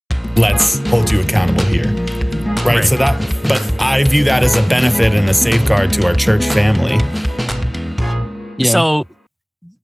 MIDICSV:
0, 0, Header, 1, 7, 480
1, 0, Start_track
1, 0, Tempo, 491803
1, 112, Time_signature, 4, 2, 24, 8
1, 9046, End_track
2, 0, Start_track
2, 0, Title_t, "Brass ensemble"
2, 0, Program_c, 0, 61
2, 486, Note_on_c, 0, 61, 78
2, 487, Note_on_c, 0, 58, 84
2, 487, Note_on_c, 0, 68, 93
2, 488, Note_on_c, 0, 65, 72
2, 609, Note_off_c, 0, 61, 0
2, 610, Note_off_c, 0, 58, 0
2, 610, Note_off_c, 0, 65, 0
2, 610, Note_off_c, 0, 68, 0
2, 965, Note_on_c, 0, 58, 72
2, 966, Note_on_c, 0, 61, 69
2, 966, Note_on_c, 0, 65, 66
2, 966, Note_on_c, 0, 68, 78
2, 1089, Note_off_c, 0, 58, 0
2, 1089, Note_off_c, 0, 61, 0
2, 1089, Note_off_c, 0, 65, 0
2, 1089, Note_off_c, 0, 68, 0
2, 2403, Note_on_c, 0, 68, 90
2, 2404, Note_on_c, 0, 61, 70
2, 2405, Note_on_c, 0, 58, 79
2, 2405, Note_on_c, 0, 65, 71
2, 2616, Note_off_c, 0, 68, 0
2, 2617, Note_off_c, 0, 58, 0
2, 2617, Note_off_c, 0, 61, 0
2, 2618, Note_off_c, 0, 65, 0
2, 2885, Note_on_c, 0, 58, 71
2, 2885, Note_on_c, 0, 65, 69
2, 2886, Note_on_c, 0, 61, 70
2, 2886, Note_on_c, 0, 68, 83
2, 3009, Note_off_c, 0, 58, 0
2, 3009, Note_off_c, 0, 61, 0
2, 3009, Note_off_c, 0, 65, 0
2, 3009, Note_off_c, 0, 68, 0
2, 4323, Note_on_c, 0, 64, 75
2, 4323, Note_on_c, 0, 68, 78
2, 4323, Note_on_c, 0, 71, 91
2, 4324, Note_on_c, 0, 61, 83
2, 4448, Note_off_c, 0, 61, 0
2, 4448, Note_off_c, 0, 64, 0
2, 4448, Note_off_c, 0, 68, 0
2, 4448, Note_off_c, 0, 71, 0
2, 4803, Note_on_c, 0, 61, 72
2, 4803, Note_on_c, 0, 68, 73
2, 4803, Note_on_c, 0, 71, 86
2, 4804, Note_on_c, 0, 64, 68
2, 4928, Note_off_c, 0, 61, 0
2, 4928, Note_off_c, 0, 64, 0
2, 4928, Note_off_c, 0, 68, 0
2, 4928, Note_off_c, 0, 71, 0
2, 6244, Note_on_c, 0, 61, 81
2, 6244, Note_on_c, 0, 71, 86
2, 6245, Note_on_c, 0, 64, 75
2, 6245, Note_on_c, 0, 68, 73
2, 6457, Note_off_c, 0, 61, 0
2, 6457, Note_off_c, 0, 68, 0
2, 6457, Note_off_c, 0, 71, 0
2, 6458, Note_off_c, 0, 64, 0
2, 6724, Note_on_c, 0, 61, 75
2, 6724, Note_on_c, 0, 64, 69
2, 6725, Note_on_c, 0, 68, 69
2, 6725, Note_on_c, 0, 71, 80
2, 6848, Note_off_c, 0, 61, 0
2, 6848, Note_off_c, 0, 64, 0
2, 6849, Note_off_c, 0, 68, 0
2, 6849, Note_off_c, 0, 71, 0
2, 7794, Note_on_c, 0, 61, 81
2, 7794, Note_on_c, 0, 68, 95
2, 7795, Note_on_c, 0, 58, 86
2, 7795, Note_on_c, 0, 65, 80
2, 7976, Note_off_c, 0, 61, 0
2, 7976, Note_off_c, 0, 68, 0
2, 7977, Note_off_c, 0, 58, 0
2, 7977, Note_off_c, 0, 65, 0
2, 9046, End_track
3, 0, Start_track
3, 0, Title_t, "Analog synth pad"
3, 0, Program_c, 1, 89
3, 106, Note_on_c, 1, 61, 72
3, 106, Note_on_c, 1, 70, 88
3, 107, Note_on_c, 1, 56, 74
3, 107, Note_on_c, 1, 58, 72
3, 109, Note_on_c, 1, 65, 74
3, 3673, Note_off_c, 1, 58, 0
3, 3673, Note_off_c, 1, 70, 0
3, 3674, Note_off_c, 1, 65, 0
3, 3710, Note_on_c, 1, 59, 76
3, 3710, Note_on_c, 1, 64, 73
3, 3712, Note_on_c, 1, 71, 90
3, 7750, Note_off_c, 1, 61, 0
3, 7751, Note_off_c, 1, 56, 0
3, 7752, Note_off_c, 1, 59, 0
3, 7752, Note_off_c, 1, 64, 0
3, 7753, Note_off_c, 1, 71, 0
3, 7785, Note_on_c, 1, 61, 66
3, 7788, Note_on_c, 1, 58, 68
3, 7788, Note_on_c, 1, 65, 70
3, 7789, Note_on_c, 1, 70, 78
3, 7790, Note_on_c, 1, 56, 74
3, 8012, Note_off_c, 1, 61, 0
3, 8013, Note_off_c, 1, 58, 0
3, 8013, Note_off_c, 1, 65, 0
3, 8014, Note_off_c, 1, 56, 0
3, 8014, Note_off_c, 1, 70, 0
3, 9046, End_track
4, 0, Start_track
4, 0, Title_t, "Picked electric bass"
4, 0, Program_c, 2, 34
4, 351, Note_on_c, 2, 46, 67
4, 452, Note_off_c, 2, 46, 0
4, 723, Note_on_c, 2, 49, 92
4, 822, Note_off_c, 2, 49, 0
4, 828, Note_on_c, 2, 56, 74
4, 949, Note_off_c, 2, 56, 0
4, 964, Note_on_c, 2, 53, 72
4, 1047, Note_off_c, 2, 53, 0
4, 1312, Note_on_c, 2, 51, 71
4, 1372, Note_off_c, 2, 51, 0
4, 1440, Note_on_c, 2, 56, 96
4, 1539, Note_off_c, 2, 56, 0
4, 1546, Note_on_c, 2, 46, 80
4, 1778, Note_off_c, 2, 46, 0
4, 1792, Note_on_c, 2, 56, 76
4, 1910, Note_off_c, 2, 56, 0
4, 1922, Note_on_c, 2, 53, 68
4, 2006, Note_off_c, 2, 53, 0
4, 2271, Note_on_c, 2, 51, 73
4, 2332, Note_off_c, 2, 51, 0
4, 2399, Note_on_c, 2, 56, 96
4, 2499, Note_off_c, 2, 56, 0
4, 2508, Note_on_c, 2, 46, 81
4, 2979, Note_off_c, 2, 46, 0
4, 2988, Note_on_c, 2, 46, 83
4, 3051, Note_off_c, 2, 46, 0
4, 3359, Note_on_c, 2, 44, 77
4, 3588, Note_off_c, 2, 44, 0
4, 3600, Note_on_c, 2, 44, 71
4, 3652, Note_off_c, 2, 44, 0
4, 4191, Note_on_c, 2, 49, 70
4, 4292, Note_off_c, 2, 49, 0
4, 4560, Note_on_c, 2, 52, 96
4, 4660, Note_off_c, 2, 52, 0
4, 4666, Note_on_c, 2, 59, 83
4, 4787, Note_off_c, 2, 59, 0
4, 4797, Note_on_c, 2, 56, 75
4, 4883, Note_off_c, 2, 56, 0
4, 5149, Note_on_c, 2, 54, 75
4, 5211, Note_off_c, 2, 54, 0
4, 5282, Note_on_c, 2, 59, 98
4, 5380, Note_off_c, 2, 59, 0
4, 5389, Note_on_c, 2, 49, 83
4, 5620, Note_off_c, 2, 49, 0
4, 5632, Note_on_c, 2, 59, 75
4, 5750, Note_off_c, 2, 59, 0
4, 5763, Note_on_c, 2, 56, 70
4, 5846, Note_off_c, 2, 56, 0
4, 6112, Note_on_c, 2, 54, 73
4, 6172, Note_off_c, 2, 54, 0
4, 6244, Note_on_c, 2, 59, 102
4, 6342, Note_off_c, 2, 59, 0
4, 6351, Note_on_c, 2, 49, 83
4, 6821, Note_off_c, 2, 49, 0
4, 6830, Note_on_c, 2, 49, 86
4, 6892, Note_off_c, 2, 49, 0
4, 7204, Note_on_c, 2, 47, 74
4, 7431, Note_off_c, 2, 47, 0
4, 7444, Note_on_c, 2, 47, 72
4, 7493, Note_off_c, 2, 47, 0
4, 7791, Note_on_c, 2, 46, 96
4, 8014, Note_off_c, 2, 46, 0
4, 9046, End_track
5, 0, Start_track
5, 0, Title_t, "Picked electric bass"
5, 0, Program_c, 3, 34
5, 104, Note_on_c, 3, 34, 95
5, 645, Note_off_c, 3, 34, 0
5, 833, Note_on_c, 3, 37, 78
5, 1251, Note_off_c, 3, 37, 0
5, 1309, Note_on_c, 3, 34, 87
5, 2689, Note_off_c, 3, 34, 0
5, 2752, Note_on_c, 3, 37, 79
5, 3171, Note_off_c, 3, 37, 0
5, 3711, Note_on_c, 3, 37, 99
5, 3875, Note_off_c, 3, 37, 0
5, 3957, Note_on_c, 3, 37, 99
5, 4492, Note_off_c, 3, 37, 0
5, 4667, Note_on_c, 3, 40, 83
5, 5088, Note_off_c, 3, 40, 0
5, 5149, Note_on_c, 3, 37, 91
5, 6530, Note_off_c, 3, 37, 0
5, 6585, Note_on_c, 3, 40, 82
5, 7007, Note_off_c, 3, 40, 0
5, 7307, Note_on_c, 3, 32, 99
5, 7473, Note_off_c, 3, 32, 0
5, 7551, Note_on_c, 3, 40, 89
5, 7715, Note_off_c, 3, 40, 0
5, 7789, Note_on_c, 3, 34, 98
5, 8014, Note_off_c, 3, 34, 0
5, 9046, End_track
6, 0, Start_track
6, 0, Title_t, "Muted picked electric bass strokes"
6, 7204, Note_on_c, 9, 29, 41
6, 7302, Note_off_c, 9, 29, 0
6, 9046, End_track
7, 0, Start_track
7, 0, Title_t, "Drums"
7, 104, Note_on_c, 9, 36, 106
7, 109, Note_on_c, 9, 51, 87
7, 202, Note_off_c, 9, 36, 0
7, 207, Note_off_c, 9, 51, 0
7, 237, Note_on_c, 9, 62, 51
7, 335, Note_off_c, 9, 62, 0
7, 352, Note_on_c, 9, 63, 89
7, 356, Note_on_c, 9, 51, 66
7, 450, Note_off_c, 9, 63, 0
7, 453, Note_off_c, 9, 51, 0
7, 478, Note_on_c, 9, 64, 92
7, 487, Note_on_c, 9, 36, 88
7, 576, Note_off_c, 9, 64, 0
7, 585, Note_off_c, 9, 36, 0
7, 589, Note_on_c, 9, 38, 122
7, 591, Note_on_c, 9, 39, 100
7, 597, Note_on_c, 9, 51, 89
7, 687, Note_off_c, 9, 38, 0
7, 689, Note_off_c, 9, 39, 0
7, 694, Note_off_c, 9, 51, 0
7, 721, Note_on_c, 9, 62, 34
7, 818, Note_off_c, 9, 62, 0
7, 831, Note_on_c, 9, 51, 63
7, 833, Note_on_c, 9, 64, 85
7, 835, Note_on_c, 9, 38, 48
7, 929, Note_off_c, 9, 51, 0
7, 931, Note_off_c, 9, 64, 0
7, 932, Note_off_c, 9, 38, 0
7, 1069, Note_on_c, 9, 51, 77
7, 1075, Note_on_c, 9, 36, 100
7, 1167, Note_off_c, 9, 51, 0
7, 1173, Note_off_c, 9, 36, 0
7, 1200, Note_on_c, 9, 51, 39
7, 1204, Note_on_c, 9, 64, 89
7, 1297, Note_off_c, 9, 51, 0
7, 1301, Note_off_c, 9, 64, 0
7, 1319, Note_on_c, 9, 51, 65
7, 1417, Note_off_c, 9, 51, 0
7, 1443, Note_on_c, 9, 51, 45
7, 1540, Note_off_c, 9, 51, 0
7, 1545, Note_on_c, 9, 51, 87
7, 1552, Note_on_c, 9, 38, 117
7, 1554, Note_on_c, 9, 39, 100
7, 1642, Note_off_c, 9, 51, 0
7, 1649, Note_off_c, 9, 38, 0
7, 1651, Note_off_c, 9, 39, 0
7, 1686, Note_on_c, 9, 36, 97
7, 1784, Note_off_c, 9, 36, 0
7, 1790, Note_on_c, 9, 51, 64
7, 1793, Note_on_c, 9, 63, 65
7, 1888, Note_off_c, 9, 51, 0
7, 1891, Note_off_c, 9, 63, 0
7, 1923, Note_on_c, 9, 51, 40
7, 2021, Note_off_c, 9, 51, 0
7, 2023, Note_on_c, 9, 51, 86
7, 2121, Note_off_c, 9, 51, 0
7, 2160, Note_on_c, 9, 36, 93
7, 2165, Note_on_c, 9, 62, 49
7, 2257, Note_off_c, 9, 36, 0
7, 2263, Note_off_c, 9, 62, 0
7, 2266, Note_on_c, 9, 51, 67
7, 2266, Note_on_c, 9, 63, 88
7, 2364, Note_off_c, 9, 51, 0
7, 2364, Note_off_c, 9, 63, 0
7, 2511, Note_on_c, 9, 38, 101
7, 2511, Note_on_c, 9, 39, 110
7, 2512, Note_on_c, 9, 51, 94
7, 2609, Note_off_c, 9, 38, 0
7, 2609, Note_off_c, 9, 39, 0
7, 2609, Note_off_c, 9, 51, 0
7, 2749, Note_on_c, 9, 64, 101
7, 2754, Note_on_c, 9, 51, 64
7, 2847, Note_off_c, 9, 64, 0
7, 2852, Note_off_c, 9, 51, 0
7, 2894, Note_on_c, 9, 51, 45
7, 2989, Note_off_c, 9, 51, 0
7, 2989, Note_on_c, 9, 51, 86
7, 2997, Note_on_c, 9, 36, 109
7, 3087, Note_off_c, 9, 51, 0
7, 3094, Note_off_c, 9, 36, 0
7, 3122, Note_on_c, 9, 38, 50
7, 3123, Note_on_c, 9, 63, 63
7, 3219, Note_off_c, 9, 38, 0
7, 3221, Note_off_c, 9, 63, 0
7, 3229, Note_on_c, 9, 36, 89
7, 3229, Note_on_c, 9, 51, 66
7, 3326, Note_off_c, 9, 36, 0
7, 3326, Note_off_c, 9, 51, 0
7, 3362, Note_on_c, 9, 38, 101
7, 3460, Note_off_c, 9, 38, 0
7, 3471, Note_on_c, 9, 51, 85
7, 3472, Note_on_c, 9, 39, 105
7, 3569, Note_off_c, 9, 39, 0
7, 3569, Note_off_c, 9, 51, 0
7, 3603, Note_on_c, 9, 36, 93
7, 3701, Note_off_c, 9, 36, 0
7, 3709, Note_on_c, 9, 51, 69
7, 3806, Note_off_c, 9, 51, 0
7, 3956, Note_on_c, 9, 51, 92
7, 3958, Note_on_c, 9, 36, 115
7, 4054, Note_off_c, 9, 51, 0
7, 4056, Note_off_c, 9, 36, 0
7, 4086, Note_on_c, 9, 62, 56
7, 4183, Note_off_c, 9, 62, 0
7, 4191, Note_on_c, 9, 51, 70
7, 4194, Note_on_c, 9, 63, 91
7, 4289, Note_off_c, 9, 51, 0
7, 4292, Note_off_c, 9, 63, 0
7, 4324, Note_on_c, 9, 36, 97
7, 4328, Note_on_c, 9, 64, 84
7, 4422, Note_off_c, 9, 36, 0
7, 4426, Note_off_c, 9, 64, 0
7, 4429, Note_on_c, 9, 51, 83
7, 4432, Note_on_c, 9, 38, 119
7, 4433, Note_on_c, 9, 39, 112
7, 4526, Note_off_c, 9, 51, 0
7, 4529, Note_off_c, 9, 38, 0
7, 4530, Note_off_c, 9, 39, 0
7, 4564, Note_on_c, 9, 62, 39
7, 4661, Note_off_c, 9, 62, 0
7, 4666, Note_on_c, 9, 64, 88
7, 4670, Note_on_c, 9, 51, 70
7, 4675, Note_on_c, 9, 38, 54
7, 4764, Note_off_c, 9, 64, 0
7, 4767, Note_off_c, 9, 51, 0
7, 4773, Note_off_c, 9, 38, 0
7, 4907, Note_on_c, 9, 36, 96
7, 4915, Note_on_c, 9, 51, 85
7, 5005, Note_off_c, 9, 36, 0
7, 5013, Note_off_c, 9, 51, 0
7, 5047, Note_on_c, 9, 51, 47
7, 5048, Note_on_c, 9, 64, 108
7, 5144, Note_off_c, 9, 51, 0
7, 5145, Note_off_c, 9, 64, 0
7, 5145, Note_on_c, 9, 51, 62
7, 5243, Note_off_c, 9, 51, 0
7, 5284, Note_on_c, 9, 51, 44
7, 5382, Note_off_c, 9, 51, 0
7, 5392, Note_on_c, 9, 38, 121
7, 5392, Note_on_c, 9, 39, 112
7, 5392, Note_on_c, 9, 51, 98
7, 5489, Note_off_c, 9, 38, 0
7, 5490, Note_off_c, 9, 39, 0
7, 5490, Note_off_c, 9, 51, 0
7, 5521, Note_on_c, 9, 36, 94
7, 5618, Note_off_c, 9, 36, 0
7, 5630, Note_on_c, 9, 51, 72
7, 5638, Note_on_c, 9, 63, 64
7, 5728, Note_off_c, 9, 51, 0
7, 5736, Note_off_c, 9, 63, 0
7, 5758, Note_on_c, 9, 51, 47
7, 5855, Note_off_c, 9, 51, 0
7, 5870, Note_on_c, 9, 51, 90
7, 5967, Note_off_c, 9, 51, 0
7, 5999, Note_on_c, 9, 36, 83
7, 6005, Note_on_c, 9, 62, 50
7, 6096, Note_off_c, 9, 36, 0
7, 6103, Note_off_c, 9, 62, 0
7, 6115, Note_on_c, 9, 63, 91
7, 6117, Note_on_c, 9, 51, 59
7, 6213, Note_off_c, 9, 63, 0
7, 6214, Note_off_c, 9, 51, 0
7, 6347, Note_on_c, 9, 51, 80
7, 6348, Note_on_c, 9, 38, 118
7, 6352, Note_on_c, 9, 39, 115
7, 6444, Note_off_c, 9, 51, 0
7, 6446, Note_off_c, 9, 38, 0
7, 6449, Note_off_c, 9, 39, 0
7, 6479, Note_on_c, 9, 62, 38
7, 6576, Note_off_c, 9, 62, 0
7, 6587, Note_on_c, 9, 51, 64
7, 6594, Note_on_c, 9, 64, 97
7, 6685, Note_off_c, 9, 51, 0
7, 6692, Note_off_c, 9, 64, 0
7, 6724, Note_on_c, 9, 51, 45
7, 6822, Note_off_c, 9, 51, 0
7, 6826, Note_on_c, 9, 51, 96
7, 6830, Note_on_c, 9, 36, 101
7, 6924, Note_off_c, 9, 51, 0
7, 6928, Note_off_c, 9, 36, 0
7, 6960, Note_on_c, 9, 63, 70
7, 6969, Note_on_c, 9, 38, 54
7, 7058, Note_off_c, 9, 63, 0
7, 7066, Note_off_c, 9, 38, 0
7, 7073, Note_on_c, 9, 51, 64
7, 7074, Note_on_c, 9, 36, 86
7, 7171, Note_off_c, 9, 36, 0
7, 7171, Note_off_c, 9, 51, 0
7, 7209, Note_on_c, 9, 38, 105
7, 7306, Note_off_c, 9, 38, 0
7, 7313, Note_on_c, 9, 39, 107
7, 7313, Note_on_c, 9, 51, 88
7, 7410, Note_off_c, 9, 39, 0
7, 7411, Note_off_c, 9, 51, 0
7, 7442, Note_on_c, 9, 36, 86
7, 7540, Note_off_c, 9, 36, 0
7, 7557, Note_on_c, 9, 51, 68
7, 7655, Note_off_c, 9, 51, 0
7, 7791, Note_on_c, 9, 36, 107
7, 7792, Note_on_c, 9, 49, 88
7, 7888, Note_off_c, 9, 36, 0
7, 7890, Note_off_c, 9, 49, 0
7, 9046, End_track
0, 0, End_of_file